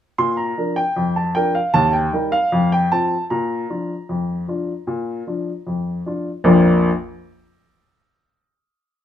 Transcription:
upright piano
0.18 A#2 C6
0.37 A#5
0.58 F3 D4 A#4
0.76 G5
0.96 F2
1.16 A5
1.35 F3 D4 A#4 G5
1.55 F5
1.74 D#2 A5
1.93 G5
2.13 G3 D#4 A#4
2.32 F5
2.52 F2
2.72 G5
2.92 F3 C4 F4 A5
3.30 A#2 A#5
3.70 F3 D4 F4
4.09 F2
4.48 F3 D4 F4
4.87 A#2
5.27 F3 D4 F4
5.67 F2
6.06 F3 D4 F4
6.44 A#1 F2 F3 A#3 D4 F4

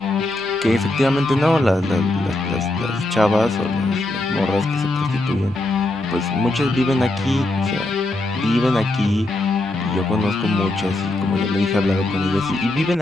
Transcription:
overdriven electric guitar
Already playing: G2
0.19 G3
0.66 G2
0.89 D3
1.36 C3
1.60 G2
1.83 G2
2.30 F2
2.76 A#2
3.00 F3
3.24 G2
3.46 G2
3.92 G3
4.39 G2
4.62 D3
5.09 C3
5.32 G2
5.56 G2
6.03 F2
6.50 A#2
6.73 F3
6.97 G2
7.19 G2
7.66 G3
8.12 G2
8.35 D3
8.81 C3
9.04 G2
9.28 G2
9.74 F2
10.21 A#2
10.44 F3
10.66 G2
10.90 G2
11.36 G3
11.83 G2
12.08 D3
12.54 C3
12.77 F3

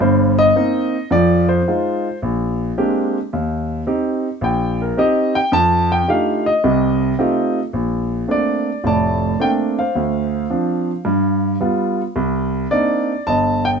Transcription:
grand piano
0.00 G1 G2 C5
0.39 D#5
0.56 A#3 C4 D#4
1.11 F2 F3 D5
1.49 C5
1.68 G#3 D#4 F4
2.22 A#1
2.78 G#3 A#3 C4 D4 G4
3.33 D#2
3.87 C4 D#4 G4
4.41 A#1 G5
4.82 A#4
4.97 C4 D#4 G4 D#5
5.35 G5
5.52 F2 A5
5.92 G5
6.08 A3 D4 D#4 F4 G4 F5
6.46 D#5
6.64 C2 C3
7.19 A3 C4 D#4 F4 G4
7.73 A#1
8.28 A3 A#3 C4 D4 D5
8.84 F1 A2 D5 A5
9.40 A3 A#3 C4 D4 G5
9.79 C5 F5
9.96 D2
10.50 F3 C4 D4
11.05 G2
11.61 G3 B3 F4
12.16 C2
12.71 A#3 C4 D4 D#4 D5
13.27 G1 D#5 A5
13.65 G5

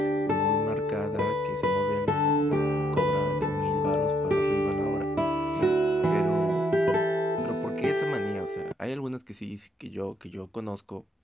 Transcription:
steel-string acoustic guitar
Already playing: D2 D4 G4
0.29 A4
1.19 B4
1.63 B4
2.07 D3 A4
2.51 D2 G4
2.97 B4
3.42 A4
3.84 D4
4.31 G4
5.17 E4
5.59 D2 F#4
6.03 E3 E4
6.49 E4
6.72 G4
6.88 B4
6.94 A4
7.38 B3
7.84 G4

